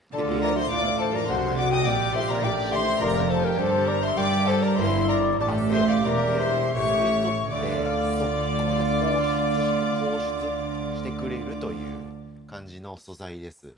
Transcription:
0.12 0.67 D2 medium
0.12 0.67 D3 medium
0.12 0.67 F4 medium
0.12 0.40 A4 medium
0.12 0.40 D5 medium
0.12 0.21 A5 medium
0.42 0.48 A#4 medium
0.42 0.57 D5 medium
0.42 0.56 A#5 loud
0.56 0.71 C5 medium
0.56 0.70 E5 medium
0.56 0.71 C6 loud
0.71 1.28 A1 medium
0.71 1.28 A2 medium
0.71 1.25 A2 medium
0.71 1.25 A3 soft
0.71 1.25 D4 medium
0.71 1.28 F4 medium
0.71 1.25 F4 medium
0.71 0.99 D5 loud
0.71 1.01 F5 loud
0.71 0.99 D6 loud
0.99 1.14 A4 medium
0.99 1.13 C5 medium
0.99 1.15 A5 loud
1.14 1.28 A#4 medium
1.14 1.28 D5 medium
1.14 1.29 A#5 loud
1.28 1.86 C2 medium
1.28 1.86 C3 medium
1.28 1.82 C3 medium
1.28 1.82 A3 soft
1.28 1.83 D4 soft
1.28 1.85 F#4 medium
1.28 1.83 F#4 medium
1.28 1.57 C5 medium
1.28 1.57 F#5 medium
1.28 1.58 C6 medium
1.57 1.63 D5 medium
1.57 1.73 F#5 loud
1.57 1.72 D6 loud
1.72 1.86 D#5 medium
1.72 1.85 G5 medium
1.72 1.87 D#6 loud
1.86 2.44 A#1 medium
1.86 2.44 A#2 medium
1.86 2.40 A#2 medium
1.86 2.43 G4 medium
1.86 2.15 D5 medium
1.86 2.14 G5 loud
1.86 2.15 D6 loud
2.14 2.29 C5 medium
2.14 2.21 E5 medium
2.14 2.29 C6 loud
2.29 2.43 A#4 medium
2.29 2.45 D5 medium
2.29 2.44 A#5 loud
2.43 3.01 A1 medium
2.43 3.01 A2 medium
2.43 2.97 A2 medium
2.43 2.97 A#3 medium
2.43 2.97 D4 medium
2.43 3.00 G4 medium
2.43 2.98 G4 medium
2.43 2.73 D5 loud
2.43 2.74 G5 medium
2.43 2.52 D6 medium
2.72 3.01 C5 loud
2.72 3.03 E5 loud
2.72 3.00 C6 loud
3.00 3.58 F1 medium
3.00 3.58 F2 medium
3.00 3.55 F2 medium
3.00 3.55 A#3 medium
3.00 3.55 D4 medium
3.00 3.58 G4 medium
3.00 3.55 G4 medium
3.00 3.29 A#4 loud
3.00 3.31 D5 medium
3.00 3.29 A#5 loud
3.29 3.44 A4 medium
3.29 3.46 C5 loud
3.29 3.44 A5 loud
3.44 3.58 G4 medium
3.44 3.60 A#4 medium
3.44 3.59 G5 loud
3.58 4.16 G1 medium
3.58 4.16 G2 loud
3.58 4.13 G2 medium
3.58 4.16 G4 medium
3.58 3.87 A4 loud
3.58 3.90 C5 loud
3.58 3.88 A5 loud
3.87 4.02 A#4 medium
3.87 4.02 D5 medium
3.87 4.02 A#5 loud
4.01 4.07 C5 medium
4.01 4.19 E5 loud
4.01 4.18 C6 loud
4.16 4.76 G2 medium
4.16 4.74 G3 medium
4.16 4.76 G3 medium
4.16 4.74 A#3 medium
4.16 4.74 D4 medium
4.16 4.76 G4 medium
4.16 4.74 G4 medium
4.16 4.46 D5 loud
4.16 4.49 G5 loud
4.16 4.47 D6 loud
4.46 4.61 A4 loud
4.46 4.64 C5 loud
4.46 4.62 A5 loud
4.61 4.77 A#4 medium
4.61 4.79 D5 medium
4.61 4.78 A#5 loud
4.76 5.40 G1 loud
4.76 5.40 G2 loud
4.76 5.36 G2 medium
4.76 5.36 A#3 medium
4.76 5.39 E4 medium
4.76 5.37 E4 medium
4.76 5.37 G4 medium
4.76 4.84 C5 medium
4.76 5.10 E5 medium
4.76 5.09 C6 loud
5.08 5.16 A#4 loud
5.08 5.40 D5 loud
5.08 5.17 A#5 loud
5.39 6.04 A1 medium
5.39 6.04 A2 loud
5.39 6.02 A2 medium
5.39 6.73 G4 medium
5.39 5.71 A4 medium
5.39 5.47 D5 loud
5.39 5.48 A5 loud
5.72 5.88 C5 loud
5.72 5.88 E5 loud
5.72 5.89 C6 loud
5.88 5.95 D5 medium
5.88 6.07 F5 medium
5.88 6.06 D6 loud
6.04 6.74 E1 medium
6.04 6.74 E2 medium
6.04 6.71 E2 medium
6.04 6.71 D4 medium
6.04 6.72 E4 medium
6.04 6.72 G4 medium
6.04 6.38 A#4 loud
6.04 6.41 D5 loud
6.04 6.40 A#5 medium
6.39 6.75 C5 medium
6.39 6.75 E5 medium
6.39 6.76 C6 medium
6.74 7.49 A1 medium
6.74 7.49 A2 medium
6.74 7.46 A2 medium
6.74 7.46 A3 medium
6.74 7.46 E4 soft
6.74 7.23 G4 medium
6.74 7.47 G4 medium
6.74 7.48 C#5 medium
6.74 7.49 E5 medium
6.74 7.49 C#6 loud
7.49 11.85 D2 medium
7.49 11.85 D3 medium
7.49 11.86 D3 medium
7.49 11.85 F4 medium
7.49 11.84 D5 medium
7.49 11.85 D5 medium
7.49 11.85 D6 medium
7.57 11.92 A3 medium
7.65 7.78 D4 medium
7.72 12.07 F4 medium
7.78 12.13 A4 medium
7.86 12.20 F5 medium

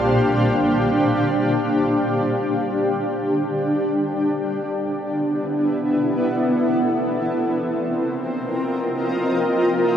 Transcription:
0.00 2.14 A#2 medium
0.00 5.45 D4 medium
0.00 4.51 G4 medium
0.00 4.51 C5 medium
0.00 4.51 F5 medium
4.51 6.88 B3 medium
4.67 6.88 E4 medium
6.87 9.95 C4 medium
7.37 9.97 A#4 medium
7.47 9.97 F4 medium
7.94 9.97 D#5 medium
7.94 9.97 G5 medium

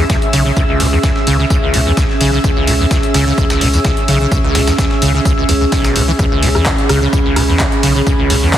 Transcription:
0.00 8.57 C#4 medium
0.00 8.57 G#4 medium
0.00 8.57 E5 medium
0.00 6.75 E6 medium
0.10 0.16 C#2 loud
0.10 kick loud
0.10 snare loud
0.10 tambourine medium
0.22 closed hi-hat soft
0.33 0.51 B1 loud
0.33 0.43 C#3 loud
0.33 open hi-hat loud
0.33 tambourine medium
0.46 0.52 C#3 medium
0.57 0.63 C#2 loud
0.57 kick loud
0.57 tambourine medium
0.69 0.82 C#2 medium
0.80 0.98 C#2 medium
0.80 0.87 C#3 medium
0.80 snare soft
0.80 open hi-hat medium
0.80 open hi-hat loud
0.93 0.99 E2 medium
1.03 1.10 C#2 loud
1.03 kick loud
1.03 snare loud
1.03 tambourine medium
1.16 snare soft
1.27 1.45 C#2 medium
1.27 1.37 C#3 loud
1.27 open hi-hat medium
1.27 tambourine medium
1.39 1.45 C#3 medium
1.39 snare soft
1.50 1.57 C#2 loud
1.50 kick loud
1.50 tambourine medium
1.63 1.75 C#2 medium
1.74 1.92 C#2 medium
1.74 1.81 C#3 medium
1.74 open hi-hat loud
1.74 tambourine medium
1.86 1.92 E2 medium
1.97 2.04 C#2 loud
1.97 kick loud
1.97 snare loud
1.97 tambourine medium
2.10 snare soft
2.21 2.38 B1 medium
2.21 2.31 C#3 loud
2.21 open hi-hat loud
2.21 tambourine medium
2.33 2.39 C#3 medium
2.44 2.51 C#2 loud
2.44 kick loud
2.44 tambourine medium
2.56 2.69 C#2 medium
2.67 2.85 C#2 medium
2.67 2.74 C#3 medium
2.67 open hi-hat loud
2.67 tambourine medium
2.80 2.86 E2 medium
2.91 2.98 C#2 loud
2.91 kick loud
2.91 snare loud
2.91 tambourine medium
3.03 closed hi-hat soft
3.14 3.32 C#2 loud
3.14 3.25 C#3 loud
3.14 snare loud
3.14 open hi-hat medium
3.14 tambourine medium
3.27 3.33 C#3 medium
3.27 snare soft
3.38 3.45 C#2 loud
3.38 kick loud
3.38 tambourine medium
3.50 3.63 C#2 medium
3.50 snare loud
3.50 tambourine medium
3.61 3.79 C#2 medium
3.61 3.68 C#3 medium
3.61 snare soft
3.61 open hi-hat loud
3.73 3.80 E2 medium
3.73 tambourine medium
3.85 3.92 C#2 loud
3.85 kick loud
3.85 snare loud
3.85 tambourine medium
3.97 closed hi-hat soft
4.08 4.26 B1 loud
4.08 4.18 C#3 loud
4.08 open hi-hat loud
4.08 tambourine medium
4.21 4.27 C#3 medium
4.32 4.38 C#2 loud
4.32 kick loud
4.32 tambourine medium
4.44 4.57 C#2 medium
4.55 4.73 C#2 loud
4.55 4.62 C#3 medium
4.55 snare loud
4.55 open hi-hat loud
4.55 tambourine medium
4.67 4.73 E2 medium
4.67 snare loud
4.67 tambourine medium
4.78 4.85 C#2 loud
4.78 kick loud
4.78 snare loud
4.78 tambourine medium
4.91 snare soft
5.02 5.20 C#2 medium
5.02 5.12 C#3 loud
5.02 open hi-hat medium
5.02 tambourine medium
5.14 5.20 C#3 medium
5.14 snare soft
5.25 5.32 C#2 loud
5.25 kick loud
5.25 tambourine medium
5.38 5.44 C#2 medium
5.49 5.67 C#2 medium
5.49 5.53 E2 loud
5.49 open hi-hat loud
5.49 tambourine medium
5.61 5.65 C#2 medium
5.72 5.97 B1 medium
5.72 kick loud
5.72 snare loud
5.72 open hi-hat medium
5.72 tambourine medium
5.85 snare loud
5.85 tambourine medium
5.96 6.14 C#2 medium
5.96 6.02 C#3 loud
5.96 open hi-hat loud
5.96 tambourine medium
6.08 6.12 E3 loud
6.19 6.26 C#2 loud
6.19 kick loud
6.19 tambourine medium
6.31 6.44 C#2 medium
6.42 6.60 C#2 loud
6.42 6.49 C#3 medium
6.42 open hi-hat loud
6.42 tambourine medium
6.55 6.67 E2 medium
6.55 cross-stick medium
6.66 6.73 C#2 medium
6.66 kick loud
6.66 snare loud
6.66 clap loud
6.66 tambourine medium
6.73 8.57 B5 medium
6.78 closed hi-hat soft
6.89 7.07 C#2 medium
6.89 7.00 C#3 loud
6.89 cross-stick medium
6.89 snare medium
6.89 open hi-hat loud
6.89 tambourine medium
7.02 7.08 C#3 medium
7.13 7.20 C#2 loud
7.13 kick loud
7.13 tambourine medium
7.25 7.38 C#2 medium
7.36 7.54 C#2 medium
7.36 7.43 C#3 medium
7.36 cross-stick medium
7.36 open hi-hat loud
7.36 tambourine medium
7.49 7.61 E2 medium
7.59 7.67 C#2 medium
7.59 kick loud
7.59 snare loud
7.59 clap loud
7.59 tambourine medium
7.72 closed hi-hat soft
7.83 8.01 B1 loud
7.83 7.93 C#3 loud
7.83 open hi-hat loud
7.83 tambourine medium
7.96 8.02 C#3 medium
8.07 8.13 C#2 medium
8.07 kick loud
8.07 tambourine medium
8.19 8.32 C#2 medium
8.30 8.48 C#2 medium
8.30 8.37 C#3 medium
8.30 snare soft
8.30 open hi-hat loud
8.30 open hi-hat medium
8.42 8.55 E2 medium
8.42 8.57 F#5 medium
8.53 8.57 C#2 medium
8.53 kick loud
8.53 snare loud
8.53 clap loud
8.53 tambourine medium

